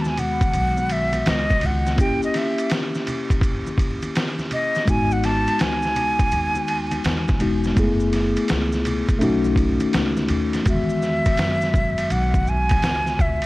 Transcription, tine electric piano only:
0, 0, Header, 1, 2, 480
1, 0, Start_track
1, 0, Key_signature, 4, "major"
1, 0, Tempo, 722892
1, 1317, Time_signature, 4, 2, 24, 8
1, 8934, End_track
2, 0, Start_track
2, 0, Title_t, "Tine electric piano"
2, 0, Program_c, 0, 4
2, 0, Note_on_c, 0, 51, 70
2, 0, Note_on_c, 0, 56, 71
2, 0, Note_on_c, 0, 59, 59
2, 0, Note_on_c, 0, 66, 69
2, 1282, Note_off_c, 0, 56, 0
2, 1287, Note_off_c, 0, 59, 0
2, 1293, Note_off_c, 0, 51, 0
2, 1301, Note_on_c, 0, 58, 63
2, 1311, Note_on_c, 0, 61, 57
2, 1320, Note_off_c, 0, 66, 0
2, 1321, Note_on_c, 0, 64, 50
2, 1334, Note_on_c, 0, 67, 68
2, 3202, Note_off_c, 0, 58, 0
2, 3207, Note_off_c, 0, 61, 0
2, 3213, Note_off_c, 0, 64, 0
2, 3219, Note_off_c, 0, 67, 0
2, 3223, Note_on_c, 0, 56, 63
2, 3233, Note_on_c, 0, 59, 54
2, 3243, Note_on_c, 0, 63, 60
2, 3254, Note_on_c, 0, 66, 68
2, 4884, Note_off_c, 0, 56, 0
2, 4889, Note_off_c, 0, 59, 0
2, 4894, Note_off_c, 0, 63, 0
2, 4899, Note_off_c, 0, 66, 0
2, 4910, Note_on_c, 0, 56, 56
2, 4914, Note_on_c, 0, 59, 49
2, 4919, Note_on_c, 0, 63, 55
2, 4925, Note_on_c, 0, 66, 57
2, 5134, Note_off_c, 0, 56, 0
2, 5142, Note_on_c, 0, 56, 62
2, 5144, Note_off_c, 0, 59, 0
2, 5152, Note_on_c, 0, 59, 73
2, 5158, Note_off_c, 0, 63, 0
2, 5161, Note_off_c, 0, 66, 0
2, 5163, Note_on_c, 0, 64, 75
2, 5174, Note_on_c, 0, 68, 75
2, 5186, Note_on_c, 0, 57, 72
2, 5205, Note_off_c, 0, 56, 0
2, 6092, Note_off_c, 0, 57, 0
2, 6095, Note_off_c, 0, 59, 0
2, 6100, Note_on_c, 0, 57, 89
2, 6101, Note_off_c, 0, 64, 0
2, 6106, Note_off_c, 0, 68, 0
2, 6110, Note_on_c, 0, 61, 78
2, 6119, Note_on_c, 0, 63, 72
2, 6131, Note_on_c, 0, 66, 86
2, 7049, Note_off_c, 0, 57, 0
2, 7054, Note_off_c, 0, 61, 0
2, 7059, Note_off_c, 0, 63, 0
2, 7059, Note_on_c, 0, 56, 57
2, 7065, Note_off_c, 0, 66, 0
2, 7071, Note_on_c, 0, 59, 49
2, 7080, Note_on_c, 0, 51, 54
2, 7090, Note_on_c, 0, 66, 66
2, 8934, Note_off_c, 0, 51, 0
2, 8934, Note_off_c, 0, 56, 0
2, 8934, Note_off_c, 0, 59, 0
2, 8934, Note_off_c, 0, 66, 0
2, 8934, End_track
0, 0, End_of_file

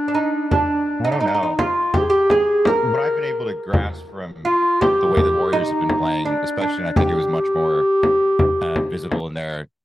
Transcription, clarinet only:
0, 0, Header, 1, 2, 480
1, 0, Start_track
1, 0, Tempo, 715990
1, 347, Time_signature, 9, 3, 24, 8
1, 6170, End_track
2, 0, Start_track
2, 0, Title_t, "Clarinet"
2, 0, Program_c, 0, 71
2, 0, Note_on_c, 0, 62, 86
2, 329, Note_off_c, 0, 62, 0
2, 359, Note_on_c, 0, 62, 83
2, 724, Note_on_c, 0, 63, 75
2, 734, Note_off_c, 0, 62, 0
2, 1072, Note_on_c, 0, 65, 78
2, 1082, Note_off_c, 0, 63, 0
2, 1319, Note_on_c, 0, 67, 83
2, 1329, Note_off_c, 0, 65, 0
2, 1338, Note_on_c, 0, 68, 74
2, 1348, Note_off_c, 0, 67, 0
2, 1403, Note_on_c, 0, 67, 98
2, 1413, Note_off_c, 0, 68, 0
2, 1556, Note_on_c, 0, 68, 85
2, 1566, Note_off_c, 0, 67, 0
2, 1802, Note_on_c, 0, 70, 95
2, 1812, Note_off_c, 0, 68, 0
2, 2515, Note_off_c, 0, 70, 0
2, 2988, Note_on_c, 0, 65, 102
2, 3226, Note_on_c, 0, 67, 104
2, 3236, Note_off_c, 0, 65, 0
2, 3713, Note_on_c, 0, 63, 89
2, 3723, Note_off_c, 0, 67, 0
2, 4190, Note_off_c, 0, 63, 0
2, 4194, Note_on_c, 0, 62, 72
2, 4415, Note_off_c, 0, 62, 0
2, 4427, Note_on_c, 0, 62, 76
2, 4677, Note_on_c, 0, 67, 93
2, 4687, Note_off_c, 0, 62, 0
2, 6170, Note_off_c, 0, 67, 0
2, 6170, End_track
0, 0, End_of_file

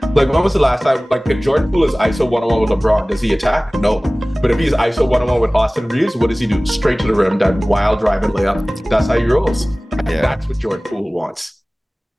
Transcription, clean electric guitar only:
0, 0, Header, 1, 2, 480
1, 0, Start_track
1, 0, Key_signature, -4, "major"
1, 0, Tempo, 618557
1, 1218, Time_signature, 4, 2, 24, 8
1, 8536, End_track
2, 0, Start_track
2, 0, Title_t, "Clean electric guitar"
2, 0, Program_c, 0, 27
2, 23, Note_on_c, 0, 75, 79
2, 112, Note_off_c, 0, 75, 0
2, 263, Note_on_c, 0, 72, 70
2, 427, Note_off_c, 0, 72, 0
2, 876, Note_on_c, 0, 72, 75
2, 949, Note_off_c, 0, 72, 0
2, 984, Note_on_c, 0, 70, 75
2, 1073, Note_off_c, 0, 70, 0
2, 1356, Note_on_c, 0, 70, 74
2, 1428, Note_off_c, 0, 70, 0
2, 1464, Note_on_c, 0, 72, 81
2, 1553, Note_off_c, 0, 72, 0
2, 1837, Note_on_c, 0, 70, 73
2, 1909, Note_off_c, 0, 70, 0
2, 2076, Note_on_c, 0, 68, 74
2, 2149, Note_off_c, 0, 68, 0
2, 2316, Note_on_c, 0, 72, 74
2, 2389, Note_off_c, 0, 72, 0
2, 2558, Note_on_c, 0, 70, 74
2, 2630, Note_off_c, 0, 70, 0
2, 2664, Note_on_c, 0, 68, 78
2, 2753, Note_off_c, 0, 68, 0
2, 2904, Note_on_c, 0, 72, 82
2, 2993, Note_off_c, 0, 72, 0
2, 3037, Note_on_c, 0, 68, 73
2, 3109, Note_off_c, 0, 68, 0
2, 3275, Note_on_c, 0, 72, 87
2, 3348, Note_off_c, 0, 72, 0
2, 3383, Note_on_c, 0, 75, 76
2, 3473, Note_off_c, 0, 75, 0
2, 3863, Note_on_c, 0, 75, 81
2, 3953, Note_off_c, 0, 75, 0
2, 4104, Note_on_c, 0, 72, 73
2, 4268, Note_off_c, 0, 72, 0
2, 4715, Note_on_c, 0, 72, 74
2, 4788, Note_off_c, 0, 72, 0
2, 4822, Note_on_c, 0, 70, 82
2, 4912, Note_off_c, 0, 70, 0
2, 5194, Note_on_c, 0, 70, 74
2, 5267, Note_off_c, 0, 70, 0
2, 5301, Note_on_c, 0, 72, 81
2, 5391, Note_off_c, 0, 72, 0
2, 5673, Note_on_c, 0, 70, 66
2, 5747, Note_off_c, 0, 70, 0
2, 5914, Note_on_c, 0, 68, 76
2, 5987, Note_off_c, 0, 68, 0
2, 6154, Note_on_c, 0, 72, 71
2, 6228, Note_off_c, 0, 72, 0
2, 6394, Note_on_c, 0, 70, 76
2, 6467, Note_off_c, 0, 70, 0
2, 6503, Note_on_c, 0, 68, 80
2, 6592, Note_off_c, 0, 68, 0
2, 6743, Note_on_c, 0, 72, 78
2, 6832, Note_off_c, 0, 72, 0
2, 6875, Note_on_c, 0, 68, 72
2, 6948, Note_off_c, 0, 68, 0
2, 7116, Note_on_c, 0, 72, 87
2, 7188, Note_off_c, 0, 72, 0
2, 7223, Note_on_c, 0, 75, 74
2, 7312, Note_off_c, 0, 75, 0
2, 7703, Note_on_c, 0, 75, 79
2, 7792, Note_off_c, 0, 75, 0
2, 7943, Note_on_c, 0, 72, 68
2, 8107, Note_off_c, 0, 72, 0
2, 8536, End_track
0, 0, End_of_file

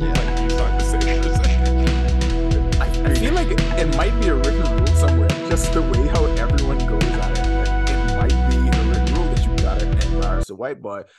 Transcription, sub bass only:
0, 0, Header, 1, 2, 480
1, 0, Start_track
1, 0, Key_signature, 1, "minor"
1, 0, Tempo, 428571
1, 1132, Time_signature, 4, 2, 24, 8
1, 11685, End_track
2, 0, Start_track
2, 0, Title_t, "Sub bass"
2, 0, Program_c, 0, 38
2, 0, Note_on_c, 0, 28, 95
2, 157, Note_off_c, 0, 28, 0
2, 172, Note_on_c, 0, 28, 97
2, 637, Note_off_c, 0, 28, 0
2, 652, Note_on_c, 0, 31, 96
2, 1324, Note_off_c, 0, 31, 0
2, 1324, Note_on_c, 0, 30, 96
2, 1597, Note_off_c, 0, 30, 0
2, 1613, Note_on_c, 0, 35, 98
2, 2557, Note_off_c, 0, 35, 0
2, 2572, Note_on_c, 0, 28, 96
2, 3037, Note_off_c, 0, 28, 0
2, 3052, Note_on_c, 0, 28, 95
2, 3997, Note_off_c, 0, 28, 0
2, 4013, Note_on_c, 0, 28, 95
2, 4477, Note_off_c, 0, 28, 0
2, 4491, Note_on_c, 0, 31, 99
2, 5163, Note_off_c, 0, 31, 0
2, 5163, Note_on_c, 0, 30, 99
2, 5436, Note_off_c, 0, 30, 0
2, 5451, Note_on_c, 0, 40, 98
2, 5917, Note_off_c, 0, 40, 0
2, 6172, Note_on_c, 0, 28, 97
2, 6637, Note_off_c, 0, 28, 0
2, 6652, Note_on_c, 0, 28, 99
2, 6877, Note_off_c, 0, 28, 0
2, 6892, Note_on_c, 0, 28, 95
2, 7837, Note_off_c, 0, 28, 0
2, 7852, Note_on_c, 0, 28, 97
2, 8317, Note_off_c, 0, 28, 0
2, 8331, Note_on_c, 0, 31, 97
2, 9276, Note_off_c, 0, 31, 0
2, 9292, Note_on_c, 0, 35, 100
2, 10237, Note_off_c, 0, 35, 0
2, 10252, Note_on_c, 0, 28, 101
2, 10717, Note_off_c, 0, 28, 0
2, 10732, Note_on_c, 0, 28, 97
2, 11677, Note_off_c, 0, 28, 0
2, 11685, End_track
0, 0, End_of_file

